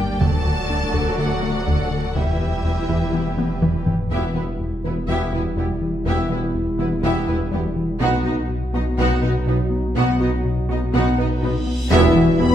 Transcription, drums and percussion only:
0.21 taiko
0.94 taiko
1.68 taiko
2.16 taiko
2.89 taiko
3.38 taiko high
3.62 taiko mid
3.87 taiko low
11.91 taiko

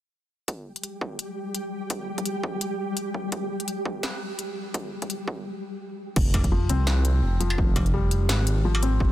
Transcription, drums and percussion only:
0.48 kick, closed hi-hat
0.76 closed hi-hat
0.83 closed hi-hat
1.01 kick
1.19 closed hi-hat
1.55 closed hi-hat
1.90 kick, closed hi-hat
2.18 kick, closed hi-hat
2.26 closed hi-hat
2.44 kick
2.61 closed hi-hat
2.97 closed hi-hat
3.14 kick
3.32 kick, closed hi-hat
3.60 closed hi-hat
3.68 closed hi-hat
3.85 kick
4.03 snare, closed hi-hat
4.39 closed hi-hat
4.74 kick, closed hi-hat
5.02 kick, closed hi-hat
5.10 closed hi-hat
5.28 kick
6.16 kick, crash
6.34 kick, closed hi-hat, struck metal
6.44 kick, closed hi-hat
6.69 closed hi-hat
6.87 snare
7.05 closed hi-hat
7.41 closed hi-hat
7.50 struck metal
7.58 kick
7.76 kick, closed hi-hat, struck metal
7.86 closed hi-hat
8.11 closed hi-hat
8.29 snare
8.47 closed hi-hat
8.75 struck metal
8.83 closed hi-hat
9.00 kick

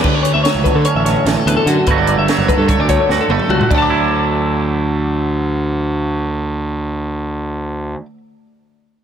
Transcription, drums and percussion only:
0.04 kick, crash
0.25 closed hi-hat
0.45 snare, closed hi-hat
0.65 kick, closed hi-hat
0.85 closed hi-hat
1.06 snare, closed hi-hat
1.26 snare, closed hi-hat
1.48 closed hi-hat
1.67 closed hi-hat
1.87 kick, closed hi-hat
2.07 closed hi-hat
2.28 snare, closed hi-hat
2.48 kick, closed hi-hat
2.69 kick, closed hi-hat
2.89 kick, closed hi-hat
3.10 snare
3.30 high tom
3.39 mid tom
3.50 mid tom
3.61 floor tom
3.71 kick, crash

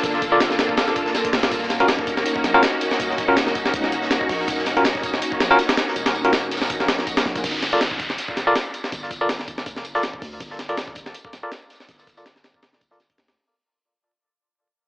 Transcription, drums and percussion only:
0.04 kick, closed hi-hat, tambourine
0.13 snare
0.22 kick, closed hi-hat, tambourine
0.40 snare, closed hi-hat, tambourine
0.51 snare
0.59 snare, closed hi-hat, tambourine
0.69 kick
0.77 snare, closed hi-hat, tambourine
0.88 snare
0.95 kick, closed hi-hat, tambourine
1.06 snare
1.15 snare, closed hi-hat, tambourine
1.25 kick, closed hi-hat
1.33 snare, closed hi-hat, open hi-hat
1.43 snare, closed hi-hat
1.51 kick, closed hi-hat, tambourine
1.62 snare
1.70 snare, closed hi-hat, tambourine
1.80 closed hi-hat
1.88 snare, closed hi-hat, tambourine
1.99 kick, snare
2.07 kick, closed hi-hat, tambourine
2.17 snare
2.26 closed hi-hat, tambourine
2.36 kick
2.44 snare, closed hi-hat, tambourine
2.63 snare, closed hi-hat, tambourine
2.81 closed hi-hat, tambourine
2.91 snare
3.00 kick, closed hi-hat, tambourine
3.10 snare
3.18 kick, closed hi-hat, tambourine
3.36 snare, closed hi-hat, tambourine
3.47 snare
3.55 kick, closed hi-hat, tambourine
3.65 snare
3.74 kick, closed hi-hat, tambourine
3.84 snare
3.92 closed hi-hat, tambourine
4.02 snare
4.11 snare, closed hi-hat, tambourine
4.21 kick
4.29 kick, closed hi-hat, open hi-hat
4.48 kick, closed hi-hat, tambourine
4.58 snare
4.66 snare, closed hi-hat, tambourine
4.77 closed hi-hat
4.84 snare, closed hi-hat, tambourine
4.95 kick, snare
5.03 kick, closed hi-hat, tambourine
5.14 snare
5.22 closed hi-hat, tambourine
5.32 kick
5.40 snare, closed hi-hat, tambourine
5.59 snare, closed hi-hat, tambourine
5.69 snare, closed hi-hat
5.77 snare, closed hi-hat, tambourine
5.88 snare
5.96 closed hi-hat, tambourine
6.06 snare, closed hi-hat
6.15 tambourine
6.25 closed hi-hat
6.32 snare, closed hi-hat, tambourine
6.51 snare, closed hi-hat, tambourine
6.56 snare, tambourine
6.61 snare, tambourine
6.66 snare, tambourine
6.70 kick, closed hi-hat, tambourine
6.80 snare
6.88 snare, closed hi-hat, tambourine
6.99 snare
7.07 kick, closed hi-hat, tambourine
7.17 snare, closed hi-hat, tambourine
7.25 snare
7.36 kick, closed hi-hat, tambourine
7.44 kick, closed hi-hat, tambourine
7.55 snare
7.62 snare, closed hi-hat, tambourine
7.72 closed hi-hat
7.81 snare, closed hi-hat, tambourine
7.91 kick, snare
8.00 kick, closed hi-hat, tambourine
8.10 snare
8.18 closed hi-hat, tambourine
8.28 kick
8.37 snare, closed hi-hat, tambourine
8.55 snare, closed hi-hat, tambourine
8.74 closed hi-hat, tambourine
8.84 snare
8.92 kick, closed hi-hat, tambourine
9.03 snare
9.11 kick, closed hi-hat, tambourine
9.29 snare, closed hi-hat, tambourine
9.39 snare
9.48 kick, closed hi-hat, tambourine
9.58 snare
9.66 kick, closed hi-hat, tambourine
9.76 snare
9.85 closed hi-hat, tambourine
9.95 snare
10.03 snare, closed hi-hat, tambourine
10.14 kick
10.22 kick, closed hi-hat, open hi-hat
10.40 kick, closed hi-hat, tambourine
10.51 snare
10.59 snare, closed hi-hat, tambourine
10.69 closed hi-hat
10.77 snare, closed hi-hat, tambourine
10.88 kick, snare
10.95 kick, closed hi-hat, tambourine
11.06 snare
11.14 closed hi-hat, tambourine
11.25 kick
11.33 snare, closed hi-hat, tambourine
11.52 snare, closed hi-hat, tambourine
11.70 snare, closed hi-hat, tambourine
11.75 snare, tambourine
11.80 snare, tambourine
11.89 kick, snare, closed hi-hat, tambourine
11.98 snare, tambourine
12.07 kick, snare, closed hi-hat, tambourine
12.17 snare, tambourine
12.26 snare, closed hi-hat, tambourine
12.36 snare
12.44 snare, closed hi-hat, tambourine
12.54 kick
12.62 snare, closed hi-hat, tambourine
12.73 snare
12.81 kick, closed hi-hat, tambourine
12.91 snare
13.00 snare, closed hi-hat, tambourine
13.10 kick, closed hi-hat
13.18 snare, closed hi-hat, open hi-hat
13.28 snare, closed hi-hat

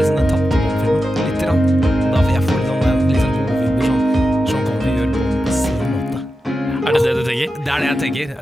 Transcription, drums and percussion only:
0.03 shaker
0.18 kick
0.36 shaker
0.51 kick, shaker
0.70 shaker
0.84 shaker
1.02 shaker
1.16 snare, shaker
1.35 shaker
1.68 shaker
1.83 kick, shaker
2.01 shaker
2.16 kick, shaker
2.33 shaker
2.48 snare, shaker
2.67 shaker
2.82 kick, snare, shaker
3.00 shaker
3.14 kick, shaker
3.33 shaker
3.66 shaker
3.81 cross-stick, shaker
3.99 shaker
4.14 kick, shaker
4.32 shaker
4.47 shaker
4.65 shaker
4.80 shaker
4.97 shaker
5.13 shaker
5.31 shaker
5.46 snare, shaker
5.64 snare, shaker

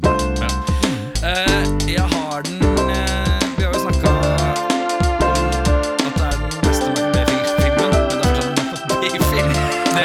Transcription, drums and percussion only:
0.04 kick, closed hi-hat
0.19 closed hi-hat
0.36 closed hi-hat
0.49 closed hi-hat
0.67 kick, closed hi-hat
0.83 snare, closed hi-hat
1.15 closed hi-hat
1.35 closed hi-hat
1.48 closed hi-hat
1.65 closed hi-hat
1.80 closed hi-hat
1.98 kick, closed hi-hat
2.12 snare, closed hi-hat
2.31 closed hi-hat
2.44 snare, closed hi-hat
2.62 kick, closed hi-hat
2.77 closed hi-hat
2.94 closed hi-hat
3.07 closed hi-hat
3.25 kick, closed hi-hat
3.41 snare, closed hi-hat
3.58 kick, closed hi-hat
3.73 closed hi-hat
3.90 kick, closed hi-hat
4.05 kick, closed hi-hat
4.23 closed hi-hat
4.38 closed hi-hat
4.56 closed hi-hat
4.70 snare, closed hi-hat
4.89 closed hi-hat
5.00 kick, closed hi-hat
5.21 closed hi-hat
5.35 closed hi-hat
5.52 closed hi-hat
5.65 kick, closed hi-hat
5.83 closed hi-hat
5.99 snare, closed hi-hat
6.16 kick, closed hi-hat
6.31 closed hi-hat
6.51 closed hi-hat
6.63 kick, closed hi-hat
6.81 closed hi-hat
6.96 closed hi-hat
7.14 kick, closed hi-hat
7.28 snare, closed hi-hat
7.47 closed hi-hat
7.58 kick, snare, closed hi-hat
7.79 closed hi-hat
7.92 kick, closed hi-hat
8.10 closed hi-hat
8.23 kick, closed hi-hat
8.41 closed hi-hat
8.57 snare, closed hi-hat
8.76 closed hi-hat
8.89 closed hi-hat
9.09 closed hi-hat
9.21 kick, closed hi-hat
9.39 closed hi-hat
9.54 closed hi-hat
9.72 closed hi-hat
9.86 snare, closed hi-hat

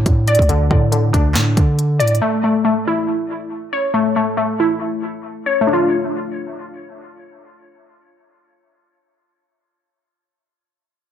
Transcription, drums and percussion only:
0.06 kick, closed hi-hat
0.28 closed hi-hat
0.35 closed hi-hat
0.39 kick, closed hi-hat
0.49 closed hi-hat
0.71 kick
0.92 closed hi-hat
1.14 kick, closed hi-hat
1.35 snare, clap, closed hi-hat
1.57 kick, closed hi-hat
1.79 closed hi-hat
2.00 closed hi-hat
2.08 closed hi-hat
2.15 closed hi-hat

